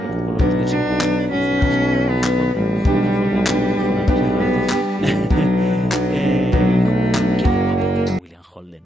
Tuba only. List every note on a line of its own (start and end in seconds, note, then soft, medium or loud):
0.09 0.37 A#1 medium
0.40 0.82 B1 medium
0.86 1.28 B1 loud
1.32 1.60 B1 medium
1.62 2.50 B1 loud
2.55 2.83 A1 medium
2.85 3.28 B1 medium
3.31 3.74 B1 loud
3.77 4.05 B1 medium
4.08 4.70 B1 loud
5.00 5.28 A1 loud
5.31 5.73 B1 medium
5.77 6.19 B1 medium
6.23 6.51 B1 medium
6.53 7.41 B1 loud
7.45 8.18 F#1 medium